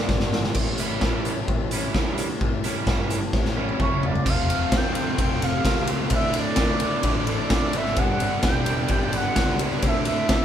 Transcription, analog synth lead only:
3.81 C#5
4.06 D5
4.29 F5
4.76 G5
5.21 G5
5.43 F5
6.15 E5
6.39 D5
7.53 D5
7.77 E5
7.98 F#5
8.45 G5
8.91 G5
9.15 F#5
9.87 E5
10.07 E5

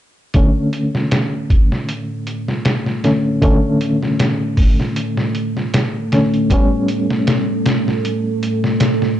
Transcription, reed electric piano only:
0.34 D3 A3 C#4
3.04 D3 A3 C#4
3.42 D3 A3 C#4
6.12 D3 A3 C#4
6.51 G3 B3 C#4

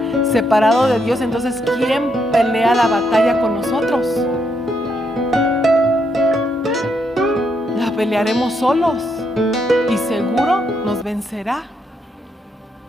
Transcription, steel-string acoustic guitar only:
Already playing: A2 C#4 E4
0.13 C#4
0.29 A2
0.62 C#4
0.71 E4
0.80 G#2
1.13 F#2
1.31 E2 B3
1.63 E4
1.81 E2
2.14 B3
2.32 E2
2.65 F#4
2.74 G#4
2.82 E2 E4
3.16 B3
3.33 E2 B3
3.66 E4
3.83 E2
4.16 B3
4.34 E2
4.68 G#4
4.84 E2 E4
5.16 B3
5.35 A2 C#4
5.66 E4
5.84 A2
6.16 C#4
6.34 A2
6.64 C#4
6.74 E4
6.82 A2 E4
7.17 C#4
7.35 E2 B3
7.68 E4
7.87 E2
8.17 A3
8.27 B3
8.35 E2
8.68 E4
8.86 E2 E4
9.18 B3
9.36 E2 A3
9.53 B3
9.70 E4
9.88 E2
10.19 B3
10.38 E2
10.68 G#4
10.86 E2 E4

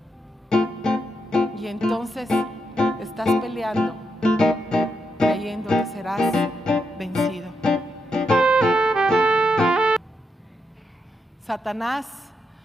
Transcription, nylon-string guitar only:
0.52 A3 C4 F4
0.84 A3 C4 F4
1.32 A3 C4 F4
1.81 A3 F4
2.30 A3 C4 F4
2.77 A3 C4 F4
3.26 A3 C4 F4
3.74 A3 C4 F4
4.23 A3 F4
4.39 F3 A#3 D#4 G4
4.71 F3 A#3 D#4 G4
5.20 F3 A#3 D#4 G4
5.69 F3 A#3 D#4 G4
6.17 F3 A#3 D#4 G4
6.33 F3 C4 D4
6.66 F3 C4 D4
7.15 F3 D4
7.63 F3 C4 D4
8.12 F3 C4 D4
8.28 F3 C4 F4 A4
8.61 F3 C4 F4 A4
9.09 F3 C4 F4 A4
9.57 F3 C4 F4 A4

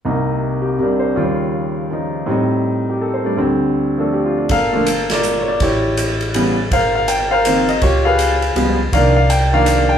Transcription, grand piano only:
0.05 C2 C3 A#3 D#4
0.62 G4
0.79 C3 G3 D4 A#4
0.99 C5
1.16 D#2 C#3 G3 F4
1.91 C#3 F3 D#4
2.26 A2 G3 C4
2.31 D#4
2.90 G4
3.01 A4
3.14 C5
3.23 G3 A3 D4 D5
3.37 D2 D3 G3 C4
3.98 F3 A3 D4 A4
4.13 G4
4.25 F4
4.38 D4
4.51 A4 A#4 F5
4.73 D3 F3 A3 A#3
5.12 F4 A#4 D5
5.41 C#5
5.48 D5
5.62 E4 G4 C#5
6.35 C#3 E3 G3 B3
6.73 A#4 C5 F5
6.95 F5
7.08 G5
7.31 A#4 C5 F5
7.45 D#3 F3 A#3 C4
7.69 D#5
7.82 F4 G4 C#5
8.05 G#4 B4 F5
8.56 F3 G3 G#3 B3
8.93 D#3 F3 A#3 D4 A#4 D5 F5
9.16 F5
9.30 G5
9.53 D#3 F3 A#3 D4 A#4 D5 F5
9.89 G5

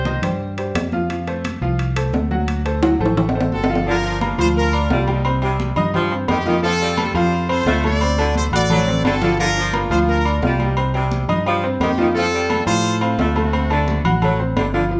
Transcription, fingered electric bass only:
Already playing: C2
0.22 G2
0.75 F2
1.61 C2
2.13 D2
2.99 A1
3.51 G1
4.38 D2
4.90 C2
5.76 G2
6.28 F2
7.14 F2
7.66 D2
8.52 A1
9.04 G1
9.90 D2
10.42 C2
11.28 G2
11.80 F2
12.66 A2
13.18 D2
14.04 A1
14.56 G1

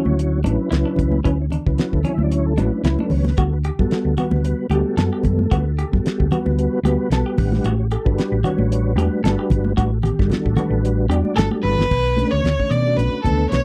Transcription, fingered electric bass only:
0.06 D2
0.45 A1
0.71 C#2
0.99 C#2
1.25 D2
1.67 C#2
1.78 muted fingered electric bass stroke
1.93 D2
2.18 D2
2.57 A1
2.83 C#2
3.11 C#2
3.38 D2
3.79 F#2
3.90 muted fingered electric bass stroke
4.05 D2
4.32 D2
4.70 D2
4.97 F#2
5.25 F#2
5.52 D2
5.93 F#2
6.05 muted fingered electric bass stroke
6.19 D2
6.46 D2
6.83 D2
7.10 B1
7.38 A1
7.64 A1
8.06 G1
8.17 muted fingered electric bass stroke
8.32 A1
8.58 A1
8.96 E2
9.24 G1
9.51 G1
9.77 A1
10.20 G1
10.30 muted fingered electric bass stroke
10.45 A1
10.70 A1
11.09 E2
11.36 G1
11.63 G1
11.91 B1
12.32 D2
12.44 D2
12.71 B2
12.97 B1
13.13 muted fingered electric bass stroke
13.25 D2
13.52 B1

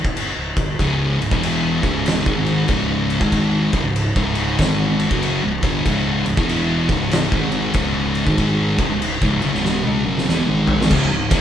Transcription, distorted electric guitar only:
0.79 C#2 G#2 C#3
1.20 C#2 G#2
1.31 E2 B2 E3
1.82 C#2 G#2 C#3
2.25 G#2 D#3 G#3
2.68 C#2 G#2 C#3
3.21 G#2 D#3 G#3
3.72 F#2 C#3
3.84 C#2 G#2
4.16 C#2 G#2 C#3
4.59 G#2 D#3 G#3
5.10 F#2 C#3 F#3
5.43 C#2 G#2
5.62 G2 D3 G3
5.85 C#2 G#2 C#3
6.26 C#2 G#2
6.37 E2 B2 E3
6.89 C#2 G#2 C#3
7.33 G#2 D#3 G#3
7.75 C#2 G#2 C#3
8.26 G#2 D#3 G#3
8.78 F#2 C#3
8.90 C#2 G#2
9.21 C#2 G#2
9.42 F#2 C#3
9.53 C#2 G#2 C#3
9.84 C#3 G#3
10.04 F#2 C#3 F#3
10.27 E2 B2
10.46 G#2 D#3 G#3
10.90 C#2 G#2
11.10 C#2 G#2
11.30 E2 B2 E3

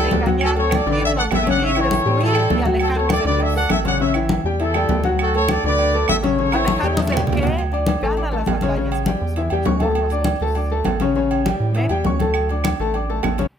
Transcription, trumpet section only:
Already playing: E4 A4
0.42 F#4 A4
0.58 A4 C#5
0.73 A4 D5
0.88 B4 D5
1.03 A4 E5
1.17 D5 F#5
1.32 A4 E5
1.48 D5 F#5
1.62 C#5 E5
1.77 A4 C#5
2.23 E4 A4
2.82 F#4 A4
2.96 A4 C#5
3.11 A4 D5
3.26 B4 D5
3.41 A4 E5
3.56 D5 F#5
3.71 A4 E5
3.86 D5 F#5
4.01 C#5 E5
4.61 E4 A4
5.21 F#4 A4
5.36 A4 C#5
5.51 A4 D5
5.65 B4 D5
6.10 A4 E5
6.24 A4 C#5

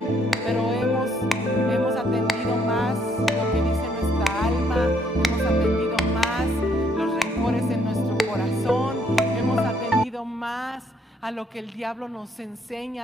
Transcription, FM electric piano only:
0.08 A2 G3 B3 C4 E4
0.47 A2 G3 B3 C4 E4
0.82 A2 G3 B3 C4 E4
1.21 A2 G3 B3 C4 E4
1.55 A2 G3 B3 C4 E4
2.04 A2 G3 B3 C4 E4
2.44 A2 G3 B3 C4 E4
2.78 A2 G3 B3 C4 E4
3.18 A2 G3 B3 C4 E4
3.52 D2 F3 A3 C4 E4
4.01 D2 F3 A3 C4 E4
4.41 D2 F3 A3 C4 E4
4.75 D2 F3 A3 C4 E4
5.14 D2 F3 A3 C4 E4
5.49 D2 F3 A3 C4 E4
5.98 D2 F3 A3 C4 E4
6.37 D2 F3 A3 C4 E4
6.72 D2 F3 A3 C4 E4
7.36 D2 F3 A3 C4 F4
7.45 A2 G3 B3 C4 E4
7.95 A2 G3 B3 C4 E4
8.34 A2 G3 B3 C4 E4
8.68 A2 G3 B3 C4 E4
9.08 A2 G3 B3 C4 E4
9.42 A2 G3 B3 C4 E4
9.91 A2 G3 B3 C4 E4

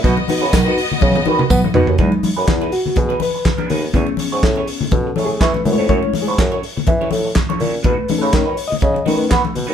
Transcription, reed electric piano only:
0.05 B2 F#3
0.20 F#4 B4
0.30 D#4 F#4 B4
0.54 B2 F#3
0.68 D#4 F#4 B4
0.78 F#4 B4
1.02 B2 F#3
1.26 D#4 F#4 B4
1.40 F#4 B4
1.50 B2 F#3
1.75 D#4 F#4 B4
1.88 F#4 B4
1.99 F#3 G#3 D#4
2.48 E4
2.72 F#4
2.97 G#4
3.22 B4
3.94 B3 C#4 G#4
4.93 A4
5.26 G#4
5.42 B4
5.65 G#3 A3 E4
5.73 C#5
5.89 C#5
6.22 G#4
7.86 B4
8.10 A3 C#4 D#4
8.19 A4
8.36 C#5
8.68 D#5
8.84 D#5
9.07 A3 C#4 D#4
9.17 B4

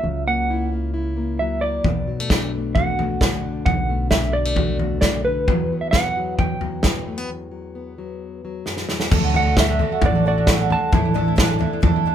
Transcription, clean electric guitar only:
Already playing: E5
0.28 F#5
1.39 E5
1.61 D5
2.75 F#5
3.66 F#5
4.11 E5
4.33 D5
5.01 D5
5.25 B4
5.81 E5
5.91 F#5
6.39 G5
9.36 F#5
9.60 E5
10.06 D5
10.28 D5
10.72 A5

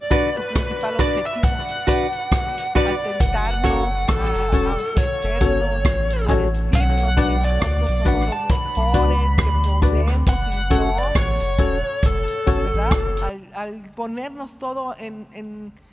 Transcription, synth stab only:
0.10 D4 F#4 B4 D5
0.99 D4 F#4 B4 D5
1.87 D4 F#4 B4 D5
2.75 D4 F#4 B4 D5
3.64 C#4 F#4 A4 C#5
4.53 C#4 F#4 A4 C#5
5.41 C#4 F#4 A4 C#5
6.29 C#4 F#4 A4 C#5
7.17 D4 F#4 B4 D5
8.05 D4 F#4 B4 D5
8.93 D4 F#4 B4 D5
9.82 D4 F#4 B4 D5
10.70 C#4 F#4 A4 C#5
11.58 C#4 F#4 A4 C#5
12.46 C#4 F#4 A4 C#5

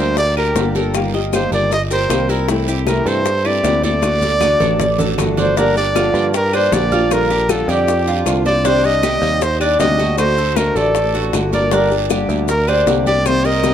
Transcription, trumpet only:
0.00 C5
0.18 D5
0.38 A#4
0.72 A#4
0.76 A4
1.35 C5
1.54 D5
1.74 D#5
1.93 C5
2.30 A#4
2.88 A#4
3.08 C5
3.46 D5
3.85 D5
5.39 C5
5.58 A#4
5.77 D5
6.36 A#4
6.55 C5
6.74 D5
7.13 A#4
7.51 A4
7.70 G4
8.47 D5
8.66 C5
8.85 D#5
9.43 C5
9.61 D5
9.80 D#5
10.18 C5
10.57 A#4
10.76 A4
11.54 D5
11.74 A#4
12.49 A#4
12.69 C5
13.07 D5
13.27 C5
13.45 D#5

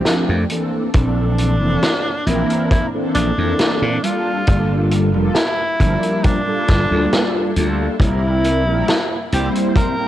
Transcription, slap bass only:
0.29 F2
0.94 A#1
1.61 F1
2.27 A#1
3.15 A#1
3.38 F2
3.82 A#2
4.48 G1
5.14 F1
5.80 G1
6.69 G1
6.91 D2
7.56 D2
8.00 C2
8.67 A#1
9.33 C2

